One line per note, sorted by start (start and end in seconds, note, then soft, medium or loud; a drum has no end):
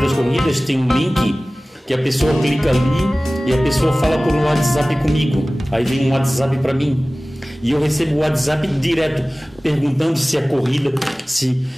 0.00 0.11 F2 medium
0.00 0.10 G#3 medium
0.00 0.10 A#3 medium
0.00 0.10 C4 medium
0.00 0.14 C4 medium
0.00 0.10 D#4 medium
0.00 0.11 F4 medium
0.11 0.28 G#3 medium
0.11 0.28 A#3 medium
0.11 0.38 A#3 medium
0.11 0.28 D#4 medium
0.11 0.28 G4 medium
0.11 closed hi-hat medium
0.26 muted upright bass stroke soft
0.37 0.49 F2 medium
0.37 0.46 C4 medium
0.37 0.46 C4 loud
0.37 0.45 C4 medium
0.37 0.46 D#4 medium
0.37 0.46 F4 loud
0.37 0.47 F4 medium
0.37 kick medium
0.37 snare medium
0.37 high conga medium
0.89 1.01 F2 medium
0.89 0.96 C4 loud
0.89 0.99 C4 medium
0.89 0.99 C4 loud
0.89 0.98 D#4 medium
0.89 0.99 D#4 medium
0.89 0.99 F4 medium
0.89 kick medium
0.89 snare medium
0.89 high conga medium
1.15 1.27 F2 medium
1.15 1.22 C4 loud
1.15 1.25 C4 medium
1.15 1.26 C4 medium
1.15 1.25 D#4 medium
1.15 1.25 F4 medium
1.15 kick medium
1.15 snare medium
1.15 high conga medium
2.20 2.32 F1 medium
2.20 2.57 F3 medium
2.20 2.54 G#3 medium
2.20 2.54 A#3 medium
2.20 2.54 C4 medium
2.20 2.54 D#4 medium
2.20 2.54 G4 medium
2.20 kick loud
2.20 crash medium
2.47 muted upright bass stroke soft
2.47 closed hi-hat medium
2.58 2.83 F1 medium
2.58 2.72 G#3 medium
2.71 3.06 G#3 medium
2.71 3.06 A#3 medium
2.71 3.14 C4 medium
2.71 3.06 C4 medium
2.71 3.06 D#4 medium
2.71 3.06 G#4 medium
2.71 snare medium
2.71 closed hi-hat medium
2.86 2.97 F1 medium
2.99 kick medium
2.99 closed hi-hat medium
3.12 3.35 D#2 medium
3.12 3.53 C#4 medium
3.24 3.75 G#3 medium
3.24 3.75 A#3 medium
3.24 3.75 C4 medium
3.24 3.75 D#4 medium
3.24 3.75 G4 medium
3.24 closed hi-hat medium
3.51 3.74 A#1 medium
3.51 3.81 D#4 medium
3.51 closed hi-hat soft
3.78 3.89 C2 medium
3.78 4.04 C4 medium
3.78 kick medium
3.78 closed hi-hat soft
3.90 muted upright bass stroke soft
4.03 4.15 F#1 medium
4.03 4.37 G#3 medium
4.03 4.37 A#3 medium
4.03 4.37 C#4 medium
4.03 4.37 D#4 medium
4.03 4.37 F4 medium
4.03 5.31 F4 medium
4.03 kick medium
4.03 closed hi-hat medium
4.30 muted upright bass stroke soft
4.30 kick medium
4.30 closed hi-hat soft
4.42 4.65 F#1 medium
4.55 4.89 G#3 medium
4.55 4.89 A#3 soft
4.55 4.89 C#4 medium
4.55 4.89 D#4 medium
4.55 4.89 G#4 medium
4.55 snare loud
4.55 closed hi-hat medium
4.69 4.80 F#1 medium
4.81 closed hi-hat soft
4.96 5.18 F1 medium
5.08 5.58 G#3 medium
5.08 5.58 A#3 medium
5.08 5.58 C#4 medium
5.08 5.58 D#4 medium
5.08 5.58 G#4 medium
5.08 kick medium
5.08 snare soft
5.34 5.57 C2 medium
5.34 high tom medium
5.47 mid tom medium
5.60 5.72 C#2 medium
5.60 mid tom medium
5.74 muted upright bass stroke soft
5.85 9.77 F1 medium
5.85 9.76 G#3 medium
5.85 9.78 A#3 medium
5.85 9.78 C4 medium
5.85 9.79 D#4 medium
5.85 snare medium
5.85 splash medium
5.89 9.80 G4 medium